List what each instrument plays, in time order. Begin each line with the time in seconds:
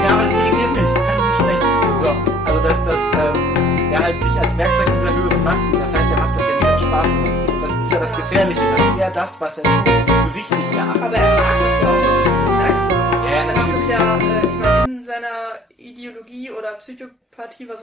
Already playing: upright bass F1, trumpet G4
0.08 nylon-string guitar C3 F3 G#3 C4 F4, cuban tres C4, trumpet G#4, high bongo
0.30 nylon-string guitar F3 G#3 C4 F4, trumpet A4, claves
0.52 nylon-string guitar F3 G#3 C4 F4, cuban tres F4, trumpet A#4, high bongo
0.74 upright bass A#1, cuban tres A#4, trumpet C5
0.96 trumpet C#5, muted nylon-string guitar stroke, high bongo, claves
1.18 trumpet A#4, cuban tres C#5
1.39 upright bass G1, nylon-string guitar F3 A#3 C#4 F4, cuban tres A#4, trumpet C5, high bongo, low bongo
1.61 nylon-string guitar A#3 C#4 F4, cuban tres C#4, trumpet A#4
1.82 nylon-string guitar C#3 F3 A#3 F4 G4, high bongo, claves
2.04 nylon-string guitar F3 A#3 F4 G4, cuban tres F4, high bongo
2.26 nylon-string guitar F3 A#3 F4 G4, cuban tres G4, high bongo
2.47 upright bass A#1, cuban tres C#4, high bongo, claves
2.70 muted nylon-string guitar stroke, high bongo
2.91 upright bass G1, cuban tres F4, trumpet G#4, high bongo
3.12 upright bass F1, nylon-string guitar F3 A#3 C#4 F4, trumpet A#4, high bongo, low bongo, claves
3.34 nylon-string guitar A#3 C#4 F4, cuban tres C4
3.56 nylon-string guitar C3 F3 G#3 C4 F4, cuban tres C4, high bongo
3.78 nylon-string guitar F3 G#3 C4 F4, claves
3.99 nylon-string guitar F3 G#3 C4 F4, cuban tres F4, high bongo
4.21 upright bass A#1, cuban tres A#4
4.43 muted nylon-string guitar stroke, high bongo, claves
4.65 trumpet C5, cuban tres C#5
4.86 upright bass G1, nylon-string guitar F3 A#3 C#4 F4, cuban tres A#4, trumpet C#5, high bongo, low bongo
5.08 nylon-string guitar A#3 C#4 F4, cuban tres C#4
5.30 nylon-string guitar C#3 F3 A#3 F4 G4, high bongo, claves
5.51 nylon-string guitar F3 A#3 F4 G4, cuban tres F4, high bongo
5.73 nylon-string guitar F3 A#3 F4 G4, cuban tres G4, high bongo
5.95 upright bass A#1, cuban tres C#4, high bongo, claves
6.17 high bongo
6.38 upright bass G1, cuban tres F4, trumpet C#5, high bongo
6.60 upright bass F1, nylon-string guitar F3 A#3 C#4 F4, trumpet D#5, high bongo, low bongo, claves
6.81 nylon-string guitar A#3 C#4 F4, cuban tres C4
7.03 nylon-string guitar C3 F3 G#3 C4 F4, cuban tres C4, high bongo
7.24 nylon-string guitar F3 G#3 C4 F4, claves
7.46 nylon-string guitar F3 G#3 C4 F4, cuban tres F4, high bongo
7.69 upright bass A#1, cuban tres A#4
7.90 muted nylon-string guitar stroke, high bongo, claves
8.13 cuban tres C#5
8.34 upright bass G1, nylon-string guitar F3 A#3 C#4 F4, cuban tres A#4, high bongo, low bongo
8.56 nylon-string guitar A#3 C#4 F4, cuban tres C#4, trumpet A4
8.77 upright bass G1, nylon-string guitar G3 A#3 C#4, cuban tres C#4 F4 G4, trumpet A#4, low bongo, claves
9.64 upright bass A#1, nylon-string guitar F3 A#3 C#4, cuban tres C#4 F4 A#4, trumpet A#4, low bongo, claves
9.86 upright bass A#1, nylon-string guitar F3 A#3 C#4, cuban tres C#4 F4 A#4, trumpet A#4, low bongo, claves
10.07 upright bass A#1, nylon-string guitar F3 A#3 C#4, cuban tres C#4 F4 A#4, trumpet A#4, low bongo, claves
10.50 nylon-string guitar C3 F3 G#3 C4 F4, cuban tres C4, high bongo
10.72 nylon-string guitar F3 G#3 C4 F4, cuban tres F4, high bongo, claves
10.94 nylon-string guitar F3 G#3 C4 F4, high bongo
11.16 upright bass A#1, violin section G4, cuban tres A#4, trumpet D#5, high bongo
11.37 violin section F4, trumpet C#5, muted nylon-string guitar stroke, high bongo, claves
11.60 cuban tres F4, high bongo
11.81 upright bass G1, nylon-string guitar F3 A#3 C#4 F4, violin section F4, trumpet C5, high bongo, low bongo
12.02 nylon-string guitar A#3 C#4 F4, cuban tres C#5
12.24 nylon-string guitar C#3 F3 A#3 F4 G4, violin section C#4, high bongo, claves
12.28 trumpet A#4
12.46 nylon-string guitar F3 A#3 F4 G4, violin section A#3, cuban tres G4, trumpet G4, high bongo
12.68 nylon-string guitar F3 A#3 F4 G4, high bongo
12.90 upright bass A#1, violin section A#3, trumpet F4, cuban tres C#5, high bongo, claves
13.12 muted nylon-string guitar stroke, high bongo
13.32 cuban tres A#4, high bongo
13.54 upright bass F1, nylon-string guitar F3 A#3 C#4 F4, cuban tres F4, high bongo, low bongo, claves
13.76 nylon-string guitar A#3 C#4 F4
13.98 nylon-string guitar C3 F3 G#3 C4 F4, cuban tres C4, high bongo
14.20 nylon-string guitar F3 G#3 C4 F4, cuban tres F4, high bongo, claves
14.41 nylon-string guitar F3 G#3 C4 F4, high bongo
14.63 upright bass A#1, violin section G4, cuban tres A#4, trumpet D#5, high bongo